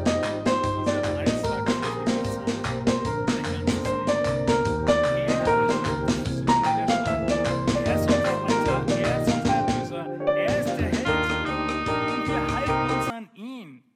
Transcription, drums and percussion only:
0.05 snare loud
0.05 clap medium
0.05 closed hi-hat medium
0.05 tambourine soft
0.23 clap loud
0.23 closed hi-hat medium
0.23 tambourine medium
0.46 snare loud
0.46 closed hi-hat medium
0.46 tambourine medium
0.63 kick loud
0.63 closed hi-hat medium
0.63 tambourine medium
0.86 snare medium
0.86 closed hi-hat medium
0.86 tambourine soft
1.03 kick medium
1.03 clap medium
1.03 closed hi-hat medium
1.03 tambourine medium
1.26 kick loud
1.26 snare loud
1.26 closed hi-hat medium
1.26 tambourine soft
1.44 kick loud
1.44 closed hi-hat medium
1.44 tambourine medium
1.67 snare loud
1.67 clap medium
1.67 closed hi-hat medium
1.67 tambourine medium
1.83 clap loud
1.83 closed hi-hat medium
1.83 tambourine medium
2.06 snare loud
2.06 closed hi-hat medium
2.06 tambourine medium
2.24 kick loud
2.24 closed hi-hat medium
2.24 tambourine medium
2.47 snare medium
2.47 closed hi-hat medium
2.47 tambourine medium
2.64 kick medium
2.64 clap medium
2.64 closed hi-hat medium
2.64 tambourine medium
2.87 kick loud
2.87 snare loud
2.87 closed hi-hat medium
2.87 tambourine soft
3.05 kick loud
3.05 closed hi-hat medium
3.05 tambourine medium
3.27 snare loud
3.27 clap medium
3.27 closed hi-hat medium
3.27 tambourine medium
3.44 clap medium
3.44 closed hi-hat medium
3.44 tambourine medium
3.67 kick medium
3.67 snare loud
3.67 closed hi-hat medium
3.67 tambourine medium
3.85 kick loud
3.85 closed hi-hat medium
3.85 tambourine medium
4.07 snare medium
4.07 closed hi-hat medium
4.07 tambourine soft
4.24 kick medium
4.24 clap medium
4.24 closed hi-hat medium
4.24 tambourine medium
4.48 kick loud
4.48 snare loud
4.48 closed hi-hat medium
4.48 tambourine medium
4.65 kick loud
4.65 closed hi-hat medium
4.65 tambourine medium
4.87 snare loud
4.87 clap medium
4.87 closed hi-hat medium
4.87 tambourine medium
5.04 clap loud
5.04 closed hi-hat medium
5.04 tambourine medium
5.28 snare loud
5.28 closed hi-hat medium
5.28 tambourine medium
5.45 kick loud
5.45 closed hi-hat medium
5.45 tambourine medium
5.68 snare medium
5.68 closed hi-hat medium
5.68 tambourine soft
5.85 kick medium
5.85 clap medium
5.85 closed hi-hat medium
5.85 tambourine medium
6.08 kick medium
6.08 snare loud
6.08 closed hi-hat medium
6.08 tambourine medium
6.25 kick loud
6.25 closed hi-hat medium
6.25 tambourine medium
6.47 snare loud
6.47 clap medium
6.47 closed hi-hat medium
6.47 tambourine soft
6.64 clap medium
6.64 closed hi-hat medium
6.64 tambourine loud
6.88 snare loud
6.88 closed hi-hat medium
6.88 tambourine medium
7.05 kick loud
7.05 closed hi-hat medium
7.05 tambourine medium
7.28 snare medium
7.28 closed hi-hat medium
7.28 tambourine soft
7.44 kick medium
7.44 clap medium
7.44 closed hi-hat medium
7.44 tambourine medium
7.68 kick loud
7.68 snare loud
7.68 closed hi-hat medium
7.68 tambourine soft
7.86 kick loud
7.86 closed hi-hat medium
7.86 tambourine medium
8.08 snare loud
8.08 clap medium
8.08 closed hi-hat medium
8.08 tambourine soft
8.25 clap loud
8.25 closed hi-hat medium
8.25 tambourine loud
8.48 snare loud
8.48 closed hi-hat medium
8.48 tambourine medium
8.65 kick loud
8.65 closed hi-hat medium
8.65 tambourine medium
8.88 snare loud
8.88 closed hi-hat medium
8.88 tambourine medium
9.04 kick medium
9.04 clap medium
9.04 closed hi-hat medium
9.04 tambourine medium
9.27 kick loud
9.27 snare loud
9.27 closed hi-hat medium
9.27 tambourine medium
9.45 kick loud
9.45 snare loud
9.45 crash medium
9.68 kick loud
9.68 snare loud
10.48 kick loud
10.48 snare medium
10.48 crash medium
10.66 snare medium
10.79 floor tom medium
10.93 snare loud
11.06 kick medium
11.06 closed hi-hat medium
11.29 cross-stick loud
11.29 closed hi-hat medium
11.46 closed hi-hat medium
11.68 cross-stick loud
11.68 closed hi-hat medium
11.86 kick loud
11.86 closed hi-hat medium
12.08 cross-stick medium
12.08 closed hi-hat medium
12.25 kick medium
12.25 closed hi-hat medium
12.49 kick medium
12.49 cross-stick loud
12.49 closed hi-hat medium
12.66 kick medium
12.66 closed hi-hat medium
12.88 cross-stick loud
12.88 closed hi-hat medium
13.06 closed hi-hat medium

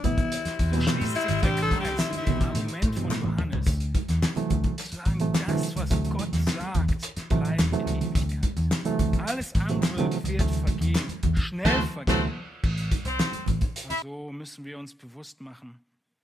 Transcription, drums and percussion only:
0.04 kick medium
0.04 closed hi-hat medium
0.04 muted conga soft
0.04 low conga medium
0.18 kick loud
0.18 closed hi-hat medium
0.32 closed hi-hat loud
0.45 snare soft
0.45 closed hi-hat medium
0.59 kick medium
0.59 closed hi-hat medium
0.73 closed hi-hat medium
0.87 snare loud
0.87 clap loud
0.87 high conga medium
1.01 closed hi-hat medium
1.01 high conga medium
1.15 closed hi-hat medium
1.15 muted conga soft
1.28 closed hi-hat medium
1.28 low conga medium
1.43 kick loud
1.43 closed hi-hat medium
1.57 closed hi-hat medium
1.71 kick medium
1.71 closed hi-hat medium
1.71 muted conga soft
1.71 high conga medium
1.85 snare soft
1.85 closed hi-hat medium
1.99 snare loud
1.99 clap loud
2.13 closed hi-hat medium
2.13 high conga medium
2.27 kick medium
2.27 closed hi-hat medium
2.27 muted conga soft
2.27 low conga medium
2.41 kick medium
2.41 closed hi-hat medium
2.55 closed hi-hat medium
2.68 closed hi-hat medium
2.82 kick loud
2.82 closed hi-hat medium
2.82 muted conga soft
2.96 closed hi-hat medium
3.10 snare medium
3.10 clap loud
3.10 high conga medium
3.24 high conga medium
3.38 mid tom loud
3.52 floor tom loud
3.52 low conga medium
3.66 kick loud
3.66 closed hi-hat loud
3.66 muted conga soft
3.80 closed hi-hat medium
3.95 kick medium
3.95 closed hi-hat medium
3.95 muted conga soft
3.95 high conga medium
4.08 snare soft
4.08 closed hi-hat medium
4.23 snare loud
4.23 clap loud
4.36 closed hi-hat medium
4.36 high conga medium
4.50 kick medium
4.50 closed hi-hat medium
4.50 low conga medium
4.64 kick medium
4.64 closed hi-hat soft
4.78 clap medium
4.78 closed hi-hat medium
4.78 muted conga soft
4.92 closed hi-hat medium
5.05 kick medium
5.05 closed hi-hat medium
5.20 closed hi-hat medium
5.34 snare loud
5.34 clap loud
5.34 high conga medium
5.48 closed hi-hat medium
5.48 high conga medium
5.62 closed hi-hat medium
5.62 muted conga soft
5.77 closed hi-hat medium
5.77 low conga medium
5.91 kick loud
5.91 closed hi-hat medium
6.05 closed hi-hat medium
6.19 closed hi-hat medium
6.19 muted conga soft
6.19 high conga medium
6.33 snare soft
6.33 closed hi-hat medium
6.47 snare loud
6.47 clap loud
6.60 closed hi-hat soft
6.60 high conga medium
6.75 kick medium
6.75 closed hi-hat medium
6.75 muted conga soft
6.75 low conga medium
6.88 kick medium
6.88 closed hi-hat medium
7.03 clap medium
7.03 closed hi-hat loud
7.17 snare soft
7.17 closed hi-hat medium
7.30 kick loud
7.30 closed hi-hat medium
7.30 muted conga soft
7.45 closed hi-hat medium
7.59 snare loud
7.59 clap loud
7.59 muted conga soft
7.59 high conga medium
7.72 closed hi-hat medium
7.72 high conga medium
7.87 closed hi-hat medium
7.87 muted conga soft
8.01 closed hi-hat medium
8.01 low conga medium
8.15 kick loud
8.15 closed hi-hat loud
8.15 muted conga soft
8.29 closed hi-hat medium
8.43 kick medium
8.43 closed hi-hat medium
8.43 muted conga soft
8.43 high conga medium
8.57 closed hi-hat medium
8.71 snare loud
8.71 clap loud
8.71 muted conga soft
8.85 closed hi-hat medium
8.85 high conga medium
8.99 kick medium
8.99 closed hi-hat medium
8.99 muted conga soft
8.99 low conga medium
9.13 kick medium
9.13 closed hi-hat soft
9.27 clap medium
9.27 closed hi-hat loud
9.27 muted conga soft
9.41 closed hi-hat medium
9.55 kick loud
9.55 closed hi-hat medium
9.55 muted conga soft
9.69 closed hi-hat medium
9.83 snare loud
9.83 clap loud
9.83 muted conga soft
9.83 high conga medium
9.97 closed hi-hat medium
9.97 high conga medium
10.11 closed hi-hat medium
10.25 closed hi-hat medium
10.25 low conga medium
10.39 kick loud
10.39 closed hi-hat medium
10.53 closed hi-hat medium
10.67 kick medium
10.67 closed hi-hat medium
10.67 high conga medium
10.82 closed hi-hat medium
10.95 snare loud
10.95 clap loud
10.95 muted conga soft
11.09 closed hi-hat soft
11.09 high conga medium
11.23 kick medium
11.23 closed hi-hat medium
11.23 muted conga soft
11.23 low conga medium
11.37 kick medium
11.37 closed hi-hat soft
11.65 kick loud
11.65 snare loud
11.65 crash medium
12.07 kick loud
12.07 snare loud
12.07 crash medium
12.64 kick loud
12.64 crash loud
12.64 muted conga soft
12.78 closed hi-hat medium
12.91 kick medium
12.91 closed hi-hat medium
12.91 high conga medium
13.05 closed hi-hat medium
13.19 snare loud
13.19 clap loud
13.19 muted conga soft
13.32 closed hi-hat soft
13.32 high conga medium
13.46 kick medium
13.46 closed hi-hat medium
13.46 low conga medium
13.61 kick medium
13.61 closed hi-hat soft
13.76 closed hi-hat loud
13.90 closed hi-hat medium

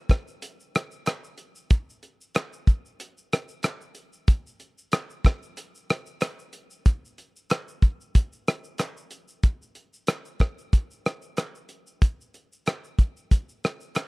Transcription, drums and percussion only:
0.09 kick medium
0.09 cross-stick medium
0.09 closed hi-hat soft
0.09 shaker soft
0.28 shaker soft
0.42 closed hi-hat medium
0.42 shaker medium
0.60 shaker medium
0.75 cross-stick loud
0.75 closed hi-hat soft
0.75 shaker soft
0.91 shaker medium
1.06 cross-stick medium
1.06 clap medium
1.06 closed hi-hat medium
1.06 shaker medium
1.24 shaker medium
1.38 closed hi-hat medium
1.38 shaker medium
1.55 shaker medium
1.70 kick loud
1.70 closed hi-hat medium
1.70 shaker medium
1.90 shaker medium
2.03 closed hi-hat soft
2.03 shaker soft
2.21 shaker medium
2.35 cross-stick loud
2.35 clap medium
2.35 closed hi-hat medium
2.35 shaker medium
2.53 shaker medium
2.67 kick medium
2.67 closed hi-hat soft
2.67 shaker soft
2.86 shaker soft
3.00 closed hi-hat medium
3.00 shaker medium
3.18 shaker medium
3.33 cross-stick medium
3.33 closed hi-hat medium
3.33 shaker medium
3.48 shaker medium
3.63 cross-stick medium
3.63 clap medium
3.63 closed hi-hat medium
3.63 shaker medium
3.81 shaker medium
3.95 closed hi-hat medium
3.95 shaker medium
4.13 shaker medium
4.28 kick loud
4.28 closed hi-hat medium
4.28 shaker medium
4.47 shaker medium
4.60 closed hi-hat soft
4.60 shaker soft
4.78 shaker medium
4.92 cross-stick loud
4.92 clap medium
4.92 closed hi-hat medium
4.92 shaker medium
5.10 shaker medium
5.24 kick medium
5.24 cross-stick medium
5.24 closed hi-hat soft
5.24 shaker soft
5.43 shaker medium
5.57 closed hi-hat medium
5.57 shaker medium
5.75 shaker medium
5.90 cross-stick loud
5.90 closed hi-hat soft
5.90 shaker soft
6.06 shaker medium
6.21 cross-stick medium
6.21 clap medium
6.21 closed hi-hat medium
6.21 shaker medium
6.39 shaker medium
6.53 closed hi-hat medium
6.53 shaker medium
6.70 shaker medium
6.86 kick loud
6.86 closed hi-hat medium
6.86 shaker medium
7.05 shaker medium
7.18 closed hi-hat soft
7.18 shaker soft
7.36 shaker medium
7.50 cross-stick loud
7.50 clap medium
7.50 closed hi-hat medium
7.50 shaker medium
7.68 shaker medium
7.82 kick medium
7.82 closed hi-hat soft
7.82 shaker soft
8.01 shaker soft
8.15 kick loud
8.15 closed hi-hat medium
8.15 shaker medium
8.33 shaker medium
8.48 cross-stick loud
8.48 closed hi-hat medium
8.48 shaker medium
8.64 shaker medium
8.78 cross-stick medium
8.78 clap medium
8.78 closed hi-hat medium
8.78 shaker medium
8.97 shaker medium
9.11 closed hi-hat medium
9.11 shaker medium
9.28 shaker medium
9.43 kick loud
9.43 closed hi-hat medium
9.43 shaker medium
9.62 shaker medium
9.75 closed hi-hat soft
9.75 shaker soft
9.93 shaker medium
10.07 cross-stick loud
10.07 clap medium
10.07 closed hi-hat medium
10.07 shaker medium
10.25 shaker medium
10.40 kick medium
10.40 cross-stick medium
10.40 closed hi-hat soft
10.40 shaker soft
10.58 shaker soft
10.73 kick medium
10.73 closed hi-hat medium
10.73 shaker medium
10.91 shaker medium
11.06 cross-stick medium
11.06 closed hi-hat soft
11.06 shaker soft
11.22 shaker soft
11.37 cross-stick medium
11.37 clap medium
11.37 closed hi-hat medium
11.37 shaker medium
11.55 shaker soft
11.69 closed hi-hat soft
11.69 shaker medium
11.87 shaker medium
12.02 kick loud
12.02 closed hi-hat medium
12.02 shaker medium
12.21 shaker medium
12.34 closed hi-hat soft
12.34 shaker soft
12.52 shaker medium
12.66 cross-stick medium
12.66 clap medium
12.66 closed hi-hat medium
12.66 shaker medium
12.84 shaker medium
12.99 kick medium
12.99 closed hi-hat soft
12.99 shaker soft
13.17 shaker soft
13.31 kick medium
13.31 closed hi-hat medium
13.31 shaker medium
13.49 shaker medium
13.64 cross-stick loud
13.64 closed hi-hat soft
13.64 shaker soft
13.80 shaker medium
13.95 cross-stick medium
13.95 clap medium
13.95 closed hi-hat medium
13.95 shaker medium

